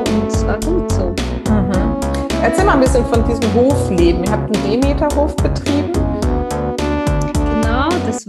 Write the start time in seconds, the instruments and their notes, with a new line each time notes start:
Already playing: fm electric piano A3 C#4 F#4
0.06 analog synth bass F#1, french horn A3, snare, closed hi-hat
0.34 analog synth bass F#1, kick, closed hi-hat
0.61 analog synth bass F#1, french horn A3, closed hi-hat
0.90 analog synth bass F#1, closed hi-hat, mid tom
1.18 analog synth bass B1, snare, closed hi-hat
1.46 analog synth bass B1, french horn B3, kick, closed hi-hat, mid tom
1.74 analog synth bass C#2, fm electric piano B3 C#4 E4, french horn C#4, kick, closed hi-hat
2.02 analog synth bass C#2, closed hi-hat
2.30 analog synth bass C#2, french horn E4, snare, closed hi-hat
2.58 analog synth bass C#2, kick, closed hi-hat
2.86 analog synth bass C#2, french horn C#4, kick, closed hi-hat
3.14 analog synth bass C#2, kick, closed hi-hat, mid tom
3.42 analog synth bass F#2, french horn B3, snare, closed hi-hat
3.63 french horn C#4
3.70 analog synth bass B1, french horn B3, closed hi-hat, mid tom
3.98 analog synth bass C#2, fm electric piano B3 C#4 F#4, kick, closed hi-hat
4.26 analog synth bass C#2, closed hi-hat
4.54 analog synth bass C#2, snare, closed hi-hat
4.82 analog synth bass C#2, kick, closed hi-hat
5.10 analog synth bass C#2, closed hi-hat
5.38 analog synth bass C#2, kick, closed hi-hat, mid tom
5.66 analog synth bass F#2, snare, closed hi-hat
5.94 analog synth bass C#2, french horn G#3, fm electric piano B3 C#4 E4, kick, closed hi-hat, mid tom
6.22 analog synth bass D2, fm electric piano B3 D4 F#4, french horn B3, kick, closed hi-hat
6.51 analog synth bass D2, closed hi-hat
6.78 analog synth bass D2, french horn D4, snare, closed hi-hat
7.07 analog synth bass D2, kick, closed hi-hat
7.35 analog synth bass D2, french horn D4, kick, closed hi-hat
7.63 analog synth bass D2, kick, closed hi-hat, mid tom
7.91 analog synth bass F#2, french horn B3, snare, closed hi-hat